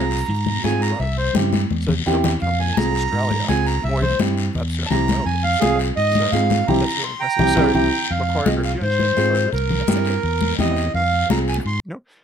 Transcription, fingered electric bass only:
0, 0, Header, 1, 2, 480
1, 0, Start_track
1, 0, Key_signature, -4, "minor"
1, 0, Tempo, 355240
1, 1348, Time_signature, 4, 2, 24, 8
1, 15946, End_track
2, 0, Start_track
2, 0, Title_t, "Fingered electric bass"
2, 0, Program_c, 0, 33
2, 0, Note_on_c, 0, 36, 88
2, 291, Note_off_c, 0, 36, 0
2, 384, Note_on_c, 0, 44, 79
2, 770, Note_off_c, 0, 44, 0
2, 868, Note_on_c, 0, 44, 89
2, 1252, Note_off_c, 0, 44, 0
2, 1347, Note_on_c, 0, 36, 86
2, 1732, Note_off_c, 0, 36, 0
2, 1828, Note_on_c, 0, 43, 90
2, 2212, Note_off_c, 0, 43, 0
2, 2309, Note_on_c, 0, 40, 81
2, 2693, Note_off_c, 0, 40, 0
2, 2791, Note_on_c, 0, 40, 88
2, 3175, Note_off_c, 0, 40, 0
2, 3271, Note_on_c, 0, 41, 93
2, 3655, Note_off_c, 0, 41, 0
2, 3749, Note_on_c, 0, 36, 84
2, 4133, Note_off_c, 0, 36, 0
2, 4226, Note_on_c, 0, 44, 92
2, 4612, Note_off_c, 0, 44, 0
2, 4714, Note_on_c, 0, 37, 97
2, 5097, Note_off_c, 0, 37, 0
2, 5187, Note_on_c, 0, 36, 89
2, 5572, Note_off_c, 0, 36, 0
2, 5669, Note_on_c, 0, 43, 80
2, 6054, Note_off_c, 0, 43, 0
2, 6147, Note_on_c, 0, 40, 85
2, 6533, Note_off_c, 0, 40, 0
2, 6626, Note_on_c, 0, 36, 102
2, 7012, Note_off_c, 0, 36, 0
2, 7103, Note_on_c, 0, 41, 94
2, 7490, Note_off_c, 0, 41, 0
2, 7589, Note_on_c, 0, 36, 89
2, 7974, Note_off_c, 0, 36, 0
2, 8068, Note_on_c, 0, 44, 81
2, 8454, Note_off_c, 0, 44, 0
2, 8546, Note_on_c, 0, 44, 94
2, 8932, Note_off_c, 0, 44, 0
2, 9034, Note_on_c, 0, 36, 95
2, 9211, Note_off_c, 0, 36, 0
2, 9990, Note_on_c, 0, 36, 88
2, 10169, Note_off_c, 0, 36, 0
2, 10231, Note_on_c, 0, 36, 98
2, 10410, Note_off_c, 0, 36, 0
2, 10471, Note_on_c, 0, 36, 88
2, 10650, Note_off_c, 0, 36, 0
2, 10952, Note_on_c, 0, 41, 92
2, 11336, Note_off_c, 0, 41, 0
2, 11432, Note_on_c, 0, 36, 78
2, 11816, Note_off_c, 0, 36, 0
2, 11909, Note_on_c, 0, 44, 80
2, 12294, Note_off_c, 0, 44, 0
2, 12392, Note_on_c, 0, 44, 89
2, 12776, Note_off_c, 0, 44, 0
2, 12872, Note_on_c, 0, 36, 89
2, 13256, Note_off_c, 0, 36, 0
2, 13347, Note_on_c, 0, 43, 83
2, 13733, Note_off_c, 0, 43, 0
2, 13830, Note_on_c, 0, 40, 87
2, 14214, Note_off_c, 0, 40, 0
2, 14310, Note_on_c, 0, 40, 93
2, 14693, Note_off_c, 0, 40, 0
2, 14784, Note_on_c, 0, 41, 83
2, 15170, Note_off_c, 0, 41, 0
2, 15266, Note_on_c, 0, 36, 82
2, 15650, Note_off_c, 0, 36, 0
2, 15746, Note_on_c, 0, 44, 79
2, 15946, Note_off_c, 0, 44, 0
2, 15946, End_track
0, 0, End_of_file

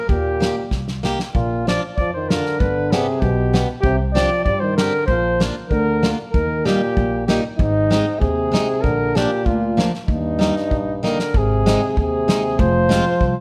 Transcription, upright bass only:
0, 0, Header, 1, 2, 480
1, 0, Start_track
1, 0, Key_signature, -3, "major"
1, 0, Tempo, 624350
1, 70, Time_signature, 2, 2, 24, 8
1, 10304, End_track
2, 0, Start_track
2, 0, Title_t, "Upright bass"
2, 0, Program_c, 0, 32
2, 71, Note_on_c, 0, 39, 88
2, 383, Note_off_c, 0, 39, 0
2, 548, Note_on_c, 0, 36, 66
2, 866, Note_off_c, 0, 36, 0
2, 1037, Note_on_c, 0, 34, 85
2, 1353, Note_off_c, 0, 34, 0
2, 1519, Note_on_c, 0, 41, 60
2, 1832, Note_off_c, 0, 41, 0
2, 2004, Note_on_c, 0, 31, 91
2, 2312, Note_off_c, 0, 31, 0
2, 2476, Note_on_c, 0, 35, 83
2, 2783, Note_off_c, 0, 35, 0
2, 2949, Note_on_c, 0, 36, 76
2, 3259, Note_off_c, 0, 36, 0
2, 3426, Note_on_c, 0, 43, 85
2, 3737, Note_off_c, 0, 43, 0
2, 3904, Note_on_c, 0, 34, 85
2, 4219, Note_off_c, 0, 34, 0
2, 4389, Note_on_c, 0, 38, 67
2, 4706, Note_off_c, 0, 38, 0
2, 4876, Note_on_c, 0, 39, 78
2, 5190, Note_off_c, 0, 39, 0
2, 5358, Note_on_c, 0, 34, 82
2, 5668, Note_off_c, 0, 34, 0
2, 5837, Note_on_c, 0, 32, 96
2, 6148, Note_off_c, 0, 32, 0
2, 6315, Note_on_c, 0, 39, 84
2, 6626, Note_off_c, 0, 39, 0
2, 6793, Note_on_c, 0, 34, 81
2, 7104, Note_off_c, 0, 34, 0
2, 7272, Note_on_c, 0, 38, 72
2, 7583, Note_off_c, 0, 38, 0
2, 7752, Note_on_c, 0, 39, 84
2, 8066, Note_off_c, 0, 39, 0
2, 8235, Note_on_c, 0, 34, 65
2, 8551, Note_off_c, 0, 34, 0
2, 8722, Note_on_c, 0, 32, 85
2, 9034, Note_off_c, 0, 32, 0
2, 9201, Note_on_c, 0, 39, 79
2, 9682, Note_on_c, 0, 29, 99
2, 9694, Note_off_c, 0, 39, 0
2, 9988, Note_off_c, 0, 29, 0
2, 10154, Note_on_c, 0, 36, 70
2, 10304, Note_off_c, 0, 36, 0
2, 10304, End_track
0, 0, End_of_file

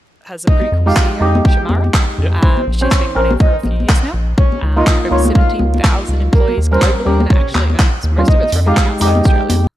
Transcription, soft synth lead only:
0, 0, Header, 1, 2, 480
1, 0, Start_track
1, 0, Tempo, 487805
1, 467, Time_signature, 4, 2, 24, 8
1, 9517, End_track
2, 0, Start_track
2, 0, Title_t, "Soft synth lead"
2, 0, Program_c, 0, 80
2, 466, Note_on_c, 0, 75, 99
2, 680, Note_off_c, 0, 75, 0
2, 852, Note_on_c, 0, 77, 90
2, 1052, Note_off_c, 0, 77, 0
2, 1187, Note_on_c, 0, 75, 89
2, 1346, Note_off_c, 0, 75, 0
2, 1426, Note_on_c, 0, 79, 89
2, 1586, Note_off_c, 0, 79, 0
2, 2387, Note_on_c, 0, 72, 97
2, 2601, Note_off_c, 0, 72, 0
2, 2772, Note_on_c, 0, 73, 89
2, 2972, Note_off_c, 0, 73, 0
2, 3108, Note_on_c, 0, 72, 92
2, 3267, Note_off_c, 0, 72, 0
2, 3346, Note_on_c, 0, 75, 88
2, 3506, Note_off_c, 0, 75, 0
2, 4308, Note_on_c, 0, 73, 97
2, 4521, Note_off_c, 0, 73, 0
2, 4691, Note_on_c, 0, 75, 89
2, 4891, Note_off_c, 0, 75, 0
2, 5027, Note_on_c, 0, 73, 89
2, 5186, Note_off_c, 0, 73, 0
2, 5267, Note_on_c, 0, 77, 91
2, 5426, Note_off_c, 0, 77, 0
2, 6227, Note_on_c, 0, 70, 95
2, 6441, Note_off_c, 0, 70, 0
2, 6612, Note_on_c, 0, 72, 92
2, 6812, Note_off_c, 0, 72, 0
2, 6946, Note_on_c, 0, 70, 90
2, 7106, Note_off_c, 0, 70, 0
2, 7185, Note_on_c, 0, 73, 89
2, 7345, Note_off_c, 0, 73, 0
2, 8143, Note_on_c, 0, 75, 97
2, 8359, Note_off_c, 0, 75, 0
2, 8531, Note_on_c, 0, 77, 94
2, 8731, Note_off_c, 0, 77, 0
2, 8864, Note_on_c, 0, 75, 87
2, 9025, Note_off_c, 0, 75, 0
2, 9106, Note_on_c, 0, 79, 87
2, 9266, Note_off_c, 0, 79, 0
2, 9517, End_track
0, 0, End_of_file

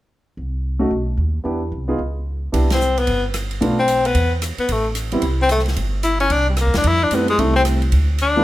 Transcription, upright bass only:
0, 0, Header, 1, 3, 480
1, 0, Start_track
1, 0, Key_signature, 0, "major"
1, 0, Tempo, 270149
1, 652, Time_signature, 4, 2, 24, 8
1, 14986, End_track
2, 0, Start_track
2, 0, Title_t, "Upright bass"
2, 0, Program_c, 0, 32
2, 663, Note_on_c, 0, 36, 64
2, 1571, Note_off_c, 0, 36, 0
2, 1613, Note_on_c, 0, 35, 70
2, 2060, Note_off_c, 0, 35, 0
2, 2085, Note_on_c, 0, 39, 70
2, 2536, Note_off_c, 0, 39, 0
2, 2577, Note_on_c, 0, 40, 67
2, 3023, Note_off_c, 0, 40, 0
2, 3053, Note_on_c, 0, 36, 74
2, 3500, Note_off_c, 0, 36, 0
2, 3528, Note_on_c, 0, 37, 68
2, 4444, Note_off_c, 0, 37, 0
2, 4506, Note_on_c, 0, 36, 74
2, 5413, Note_off_c, 0, 36, 0
2, 5460, Note_on_c, 0, 31, 73
2, 6369, Note_off_c, 0, 31, 0
2, 6428, Note_on_c, 0, 35, 67
2, 7333, Note_off_c, 0, 35, 0
2, 7370, Note_on_c, 0, 40, 75
2, 8091, Note_off_c, 0, 40, 0
2, 8339, Note_on_c, 0, 33, 80
2, 9248, Note_off_c, 0, 33, 0
2, 9276, Note_on_c, 0, 36, 80
2, 10196, Note_off_c, 0, 36, 0
2, 10246, Note_on_c, 0, 31, 77
2, 11161, Note_off_c, 0, 31, 0
2, 11199, Note_on_c, 0, 36, 79
2, 11800, Note_off_c, 0, 36, 0
2, 11845, Note_on_c, 0, 38, 56
2, 11985, Note_off_c, 0, 38, 0
2, 11996, Note_on_c, 0, 40, 63
2, 12152, Note_off_c, 0, 40, 0
2, 12161, Note_on_c, 0, 41, 71
2, 12612, Note_off_c, 0, 41, 0
2, 12632, Note_on_c, 0, 42, 73
2, 13087, Note_off_c, 0, 42, 0
2, 13130, Note_on_c, 0, 36, 83
2, 14041, Note_off_c, 0, 36, 0
2, 14078, Note_on_c, 0, 38, 83
2, 14986, Note_off_c, 0, 38, 0
2, 14986, End_track
3, 0, Start_track
3, 0, Title_t, "Muted upright bass strokes"
3, 8137, Note_on_c, 9, 29, 37
3, 8315, Note_off_c, 9, 29, 0
3, 14986, End_track
0, 0, End_of_file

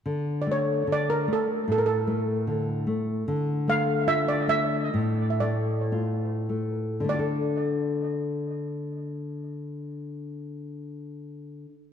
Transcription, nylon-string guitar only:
0, 0, Header, 1, 2, 480
1, 0, Start_track
1, 0, Key_signature, -1, "minor"
1, 0, Tempo, 819672
1, 33, Time_signature, 2, 2, 24, 8
1, 993, Tempo, 790514
1, 2433, Tempo, 855920
1, 2913, Tempo, 981997
1, 3393, Tempo, 1169591
1, 3873, Tempo, 1221996
1, 5776, End_track
2, 0, Start_track
2, 0, Title_t, "Nylon-string guitar"
2, 0, Program_c, 0, 24
2, 33, Note_on_c, 0, 50, 46
2, 274, Note_on_c, 0, 57, 43
2, 503, Note_off_c, 0, 50, 0
2, 510, Note_off_c, 0, 57, 0
2, 510, Note_on_c, 0, 50, 43
2, 746, Note_off_c, 0, 50, 0
2, 747, Note_on_c, 0, 57, 43
2, 980, Note_off_c, 0, 57, 0
2, 982, Note_on_c, 0, 45, 53
2, 1222, Note_on_c, 0, 57, 50
2, 1460, Note_off_c, 0, 57, 0
2, 1465, Note_on_c, 0, 50, 50
2, 1699, Note_off_c, 0, 50, 0
2, 1704, Note_on_c, 0, 57, 47
2, 1918, Note_off_c, 0, 45, 0
2, 1938, Note_off_c, 0, 57, 0
2, 1953, Note_on_c, 0, 50, 62
2, 2195, Note_on_c, 0, 57, 50
2, 2429, Note_off_c, 0, 57, 0
2, 2435, Note_on_c, 0, 65, 46
2, 2660, Note_off_c, 0, 65, 0
2, 2662, Note_on_c, 0, 57, 47
2, 2892, Note_off_c, 0, 50, 0
2, 2903, Note_off_c, 0, 57, 0
2, 2920, Note_on_c, 0, 45, 55
2, 3148, Note_on_c, 0, 57, 46
2, 3388, Note_off_c, 0, 57, 0
2, 3400, Note_on_c, 0, 65, 47
2, 3619, Note_off_c, 0, 65, 0
2, 3634, Note_on_c, 0, 57, 41
2, 3843, Note_on_c, 0, 50, 46
2, 3855, Note_off_c, 0, 57, 0
2, 3859, Note_off_c, 0, 45, 0
2, 3860, Note_on_c, 0, 57, 40
2, 3879, Note_on_c, 0, 62, 43
2, 3898, Note_on_c, 0, 65, 41
2, 3917, Note_off_c, 0, 65, 0
2, 3918, Note_on_c, 0, 69, 48
2, 5670, Note_off_c, 0, 50, 0
2, 5687, Note_off_c, 0, 57, 0
2, 5705, Note_off_c, 0, 62, 0
2, 5744, Note_off_c, 0, 69, 0
2, 5776, End_track
0, 0, End_of_file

